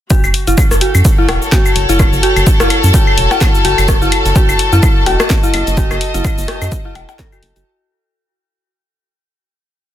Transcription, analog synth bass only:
0.24 0.31 F#1 loud
0.47 0.55 F#1 loud
0.71 0.78 F#1 medium
0.95 1.02 F#2 loud
1.28 1.38 E1 loud
1.76 1.85 F#1 loud
1.89 2.05 F#1 medium
2.13 2.20 F#1 loud
2.36 2.44 F#1 loud
2.60 2.67 F#1 medium
2.84 2.91 F#2 loud
3.18 3.27 E1 loud
3.65 3.75 F#1 loud
3.78 3.94 F#1 medium
4.02 4.09 F#1 loud
4.25 4.33 F#1 loud
4.49 4.56 F#1 medium
4.73 4.80 F#2 loud
5.06 5.16 E1 loud
5.54 5.63 F#1 loud
5.67 5.83 F#1 medium
5.91 5.98 F#1 loud
6.14 6.22 F#1 loud
6.38 6.45 F#1 medium
6.62 6.69 F#2 loud
6.95 7.05 E1 loud
7.43 7.52 F#1 medium
7.56 7.63 F#1 medium

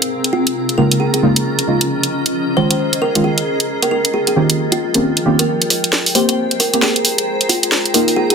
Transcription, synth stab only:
0.78 1.20 C#3 medium
0.78 1.20 G#3 medium
0.78 1.20 A#3 medium
0.78 1.20 D#4 medium
0.78 1.20 F4 medium
1.23 1.35 C#3 medium
1.23 1.35 G#3 medium
1.23 1.35 A#3 medium
1.23 1.35 D#4 medium
1.23 1.35 F4 loud
1.67 1.85 C#3 medium
1.67 1.85 G#3 medium
1.67 1.85 A#3 medium
1.67 1.85 D#4 medium
1.67 1.85 F4 medium
2.57 3.12 D#3 medium
2.57 3.12 G#3 medium
2.57 3.12 C#4 medium
2.57 3.12 F4 medium
3.15 3.23 D#3 medium
3.15 3.23 G#3 medium
3.15 3.24 C#4 medium
3.15 3.23 F4 loud
4.36 4.79 D#3 medium
4.36 4.79 A#3 medium
4.36 4.79 C4 medium
4.36 4.79 C#4 medium
4.36 4.79 F4 medium
4.36 4.79 G4 medium
4.94 5.10 D#3 medium
4.94 5.10 A#3 medium
4.94 5.10 C4 medium
4.94 5.10 C#4 medium
4.94 5.10 F4 medium
4.94 5.10 G4 loud
5.25 5.44 D#3 medium
5.25 5.44 A#3 medium
5.25 5.44 C4 medium
5.25 5.44 C#4 medium
5.25 5.44 F4 medium
5.25 5.44 G4 loud
6.15 6.70 A#3 medium
6.15 6.70 C4 medium
6.15 6.70 G4 loud
6.74 6.82 A#3 medium
6.74 6.82 C4 medium
6.74 6.82 G4 loud
7.94 8.34 A#3 medium
7.94 8.34 D#4 medium
7.94 8.34 F4 medium

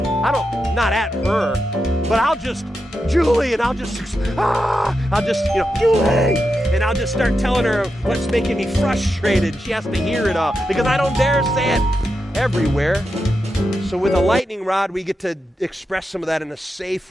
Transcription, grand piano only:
0.00 0.19 G3 medium
0.00 0.19 C4 medium
0.00 0.19 F4 medium
0.00 0.19 A#4 medium
0.00 0.19 D5 medium
0.52 0.63 A#3 medium
0.52 0.63 E4 soft
0.52 0.63 A4 soft
0.52 0.63 D5 soft
0.52 0.63 F5 medium
1.12 1.23 G3 medium
1.12 1.23 C4 medium
1.12 1.23 F4 medium
1.12 1.23 A#4 medium
1.12 1.24 C5 medium
1.73 2.12 G3 medium
1.73 2.13 C4 medium
1.73 2.13 F4 medium
1.73 2.13 A#4 medium
1.73 2.13 D5 medium
2.93 3.32 A3 medium
2.93 3.33 D4 medium
2.93 3.33 G4 soft
2.93 3.33 C5 medium
2.93 3.33 E5 medium
4.13 4.53 F3 soft
4.13 4.53 A#3 soft
4.13 4.53 E4 soft
4.13 4.53 A4 soft
4.13 4.53 C5 medium
5.94 6.33 F3 medium
5.94 6.33 A#3 medium
5.94 6.33 D#4 medium
5.94 6.33 A4 medium
5.94 6.34 C5 medium
7.14 7.53 G3 medium
7.14 7.53 C4 medium
7.14 7.53 F4 medium
7.14 7.54 A#4 medium
7.14 7.54 D5 medium
7.56 7.72 G3 medium
7.56 7.72 C4 medium
7.56 7.72 F4 medium
7.56 7.72 A#4 medium
7.56 7.72 D5 medium
8.04 8.32 G3 medium
8.04 8.32 C4 medium
8.04 8.32 F4 medium
8.04 8.32 A#4 medium
8.04 8.32 D5 medium
8.34 8.73 G3 medium
8.34 8.73 C4 medium
8.34 8.73 F4 medium
8.34 8.74 A#4 medium
8.34 8.74 F5 medium
8.76 8.92 G3 medium
8.76 8.92 C4 medium
8.76 8.92 F4 medium
8.76 8.92 A#4 medium
8.76 8.93 D5 medium
9.24 9.34 G3 medium
9.24 9.35 C4 medium
9.24 9.35 F4 medium
9.24 9.35 A#4 medium
9.24 9.35 D5 medium
9.84 10.23 F3 medium
9.84 10.24 A#3 medium
9.84 10.24 D#4 medium
9.84 10.24 G#4 medium
9.84 10.24 C#5 medium
10.75 10.85 D#3 medium
10.75 10.85 G#3 medium
10.75 10.85 C#4 medium
10.75 10.85 F#4 medium
10.75 10.85 C5 medium
11.33 11.61 D#3 medium
11.33 11.61 G#3 medium
11.33 11.62 C#4 medium
11.33 11.62 F#4 medium
11.33 11.62 C5 medium
11.64 11.74 F3 medium
11.64 11.75 A#3 medium
11.64 11.75 D#4 medium
11.64 11.75 G#4 medium
11.64 11.75 C#5 medium
12.54 12.64 F3 medium
12.54 12.65 A#3 medium
12.54 12.65 D#4 medium
12.54 12.65 G#4 medium
12.54 12.65 C#5 medium
13.13 13.24 F3 medium
13.13 13.24 A3 medium
13.13 13.24 C#4 medium
13.13 13.24 E4 medium
13.13 13.24 A4 medium
13.56 13.72 F3 medium
13.56 13.72 A3 medium
13.56 13.72 C#4 medium
13.56 13.72 E4 medium
13.56 13.73 G4 medium
14.04 14.32 F3 medium
14.04 14.32 A3 medium
14.04 14.32 C#4 medium
14.04 14.32 E4 medium
14.04 14.32 G4 medium
14.34 14.39 B2 medium
14.34 14.39 F3 medium
14.34 14.39 E4 medium
14.34 14.39 A4 medium
14.34 14.39 C5 medium

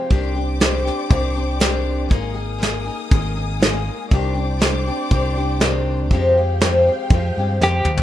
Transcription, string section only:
0.11 2.10 C5 medium
0.11 2.10 D5 medium
0.11 2.09 D6 medium
2.10 4.09 A#4 medium
2.10 4.09 G#5 medium
2.10 4.08 D#6 medium
4.12 6.09 C5 medium
4.12 6.10 D5 medium
4.12 6.10 D6 medium
6.11 8.02 F5 medium
6.11 8.02 G5 medium

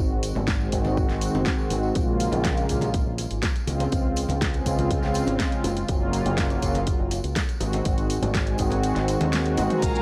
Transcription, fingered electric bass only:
0.00 0.32 G#1 medium
0.36 0.68 G#1 medium
0.73 1.05 G#1 medium
1.10 1.29 G#1 medium
1.34 1.44 F#1 medium
1.70 1.90 G#1 medium
1.96 2.29 A#1 medium
2.32 2.65 A#1 medium
2.70 3.02 A#1 medium
3.06 3.25 A#1 medium
3.31 3.40 G#1 medium
3.67 3.87 C#2 medium
3.92 4.25 C#2 medium
4.29 4.62 C#2 medium
4.66 4.99 C#2 medium
5.03 5.22 C#2 medium
5.27 5.37 G#1 medium
5.64 5.84 F#1 medium
5.89 6.22 F#1 medium
6.26 6.58 F#1 medium
6.63 6.96 F#1 medium
6.99 7.19 F#1 medium
7.24 7.34 C#2 medium
7.61 7.80 G#1 medium
7.86 8.19 G#1 medium
8.22 8.55 G#1 loud
8.60 8.92 G#1 medium
8.96 9.16 G#1 medium
9.21 9.59 D#2 medium
9.58 9.68 G#1 medium
9.83 10.02 A#1 medium

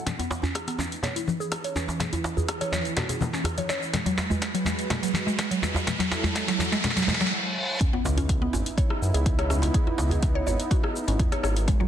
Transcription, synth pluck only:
0.06 0.18 C#4 medium
0.19 0.25 B3 medium
0.43 0.49 C#4 loud
0.68 0.79 B3 medium
0.79 0.90 C#4 medium
1.03 1.15 C#5 medium
1.16 1.26 E4 medium
1.40 1.46 G#4 medium
1.64 1.75 C#5 medium
1.76 1.87 C#4 medium
2.00 2.11 G#4 medium
2.13 2.23 E4 medium
2.37 2.47 G#4 medium
2.61 2.71 C#5 medium
2.73 2.84 C#5 medium
2.97 3.04 F#4 medium
3.09 3.20 G#4 medium
3.34 3.45 C#4 medium
3.58 3.68 C#5 medium
3.69 3.81 C#5 medium
3.93 4.05 G#3 medium
4.06 4.12 F#3 medium
4.30 4.36 G#3 medium
4.54 4.65 F#3 medium
4.66 4.77 G#3 medium
4.90 5.02 G#3 medium
5.03 5.09 F#3 medium
5.27 5.33 G#3 medium
5.51 5.62 F#3 medium
5.63 5.74 G#3 medium
5.87 5.98 G#3 medium
5.99 6.06 F#3 loud
6.24 6.30 G#3 loud
6.35 6.47 G#3 medium
6.48 6.54 F#3 loud
6.72 6.78 G#3 loud
6.84 6.95 G#3 medium
6.96 7.03 F#3 loud
7.08 7.19 G#3 medium
7.21 7.27 F#3 loud
7.81 7.92 C#4 medium
7.93 8.00 B3 loud
8.18 8.24 C#4 loud
8.42 8.53 B3 loud
8.53 8.65 C#4 medium
8.78 8.89 C#5 medium
8.90 9.01 E4 medium
9.14 9.21 G#4 medium
9.39 9.49 C#5 medium
9.50 9.61 C#4 medium
9.74 9.86 G#4 medium
9.87 9.97 E4 medium
10.11 10.22 G#4 medium
10.35 10.46 C#5 loud
10.47 10.58 C#5 medium
10.71 10.78 F#4 medium
10.83 10.95 G#4 medium
11.08 11.19 C#4 medium
11.32 11.42 C#5 medium
11.43 11.55 C#5 medium
11.68 11.79 G#3 medium
11.80 11.86 F#3 loud

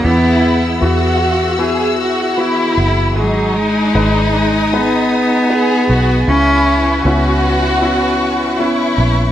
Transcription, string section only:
0.00 6.25 G#4 medium
0.00 3.13 F#5 medium
0.04 3.14 E5 medium
0.04 3.14 E6 medium
3.17 6.26 D#5 medium
3.17 9.31 G#5 medium
3.17 6.26 D#6 medium
6.29 9.31 B4 medium
6.29 9.31 E5 medium
6.29 9.31 C#6 medium

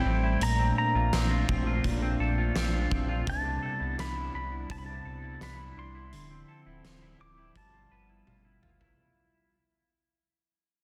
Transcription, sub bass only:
0.05 0.37 A1 loud
0.41 0.73 A#1 loud
0.95 1.11 A#1 medium
1.13 1.44 A#1 loud
1.49 1.80 A#1 medium
1.84 2.16 A#1 loud
2.20 2.51 A#1 loud
2.56 2.87 A#1 loud
2.91 3.23 A#1 loud
3.27 3.59 C2 loud
3.81 3.96 C2 loud
3.99 4.30 C2 loud
4.34 4.66 C2 loud
4.70 5.01 C2 loud
5.06 5.37 C2 medium
5.41 5.73 C2 loud
5.77 6.14 C2 loud
6.13 6.44 D1 loud
6.66 6.82 D1 loud
6.84 7.16 D1 loud
7.20 7.51 D1 medium
7.56 7.87 G1 loud
7.91 8.23 G1 loud
8.27 8.59 G1 loud
8.63 8.94 G1 loud

